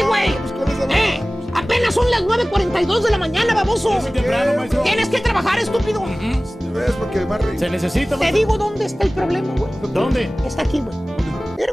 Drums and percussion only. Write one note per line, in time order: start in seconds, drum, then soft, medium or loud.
0.27 kick loud
0.27 snare medium
0.67 kick loud
0.67 snare loud
0.94 kick loud
0.94 snare loud
0.94 crash medium
1.22 mid tom medium
1.48 floor tom medium
1.63 floor tom medium
1.75 floor tom loud
1.90 floor tom loud
2.02 kick loud
2.02 closed hi-hat medium
2.02 tambourine soft
2.17 closed hi-hat medium
2.29 closed hi-hat medium
2.29 tambourine soft
2.44 closed hi-hat soft
2.44 tambourine soft
2.55 kick loud
2.55 snare loud
2.55 tambourine medium
2.70 closed hi-hat soft
2.83 closed hi-hat medium
2.83 tambourine medium
2.97 closed hi-hat soft
2.97 tambourine soft
3.10 kick loud
3.10 closed hi-hat medium
3.10 tambourine medium
3.25 closed hi-hat medium
3.37 closed hi-hat medium
3.37 tambourine soft
3.50 closed hi-hat soft
3.50 tambourine soft
3.64 kick medium
3.64 snare medium
3.64 tambourine medium
3.78 closed hi-hat soft
3.78 tambourine soft
3.91 open hi-hat medium
3.91 tambourine medium
4.04 closed hi-hat soft
4.18 kick loud
4.18 closed hi-hat medium
4.18 tambourine medium
4.33 closed hi-hat medium
4.44 closed hi-hat medium
4.44 tambourine soft
4.60 closed hi-hat soft
4.71 kick loud
4.71 snare loud
4.71 tambourine medium
4.86 closed hi-hat medium
4.98 closed hi-hat medium
4.98 tambourine medium
5.13 closed hi-hat soft
5.13 tambourine soft
5.26 kick loud
5.26 snare soft
5.26 closed hi-hat medium
5.26 tambourine medium
5.41 closed hi-hat medium
5.52 closed hi-hat medium
5.52 tambourine soft
5.67 closed hi-hat soft
5.67 tambourine soft
5.80 kick loud
5.80 snare medium
5.80 tambourine loud
5.94 closed hi-hat soft
6.06 open hi-hat medium
6.06 tambourine medium
6.20 closed hi-hat soft
6.33 kick loud
6.33 closed hi-hat medium
6.33 tambourine soft
6.48 closed hi-hat medium
6.60 closed hi-hat medium
6.60 tambourine soft
6.75 closed hi-hat soft
6.87 kick loud
6.87 snare loud
6.87 tambourine medium
7.01 closed hi-hat soft
7.14 closed hi-hat medium
7.14 tambourine medium
7.28 closed hi-hat soft
7.41 kick loud
7.41 snare soft
7.41 closed hi-hat medium
7.41 tambourine medium
7.56 closed hi-hat medium
7.68 closed hi-hat medium
7.68 tambourine medium
7.82 closed hi-hat soft
7.82 tambourine soft
7.95 kick loud
7.95 snare medium
7.95 tambourine medium
8.09 closed hi-hat medium
8.09 tambourine soft
8.22 open hi-hat medium
8.22 tambourine medium
8.36 closed hi-hat soft
8.49 kick loud
8.49 closed hi-hat medium
8.49 tambourine soft
8.64 closed hi-hat medium
8.76 closed hi-hat medium
8.76 tambourine soft
8.91 closed hi-hat soft
9.03 kick loud
9.03 snare medium
9.03 tambourine medium
9.17 closed hi-hat soft
9.30 closed hi-hat medium
9.30 tambourine medium
9.44 closed hi-hat soft
9.44 tambourine soft
9.57 kick medium
9.57 closed hi-hat medium
9.57 tambourine medium
9.72 closed hi-hat medium
9.84 closed hi-hat medium
9.84 tambourine medium
9.99 closed hi-hat soft
10.11 kick loud
10.11 snare loud
10.11 tambourine medium
10.25 closed hi-hat soft
10.25 tambourine soft
10.38 kick medium
10.38 open hi-hat medium
10.38 tambourine medium
10.52 closed hi-hat soft
10.65 kick loud
10.65 closed hi-hat medium
10.65 tambourine medium
10.79 closed hi-hat medium
10.92 closed hi-hat medium
10.92 tambourine soft
11.07 closed hi-hat soft
11.19 kick loud
11.19 snare loud
11.19 tambourine medium
11.33 closed hi-hat soft
11.46 closed hi-hat medium
11.46 tambourine medium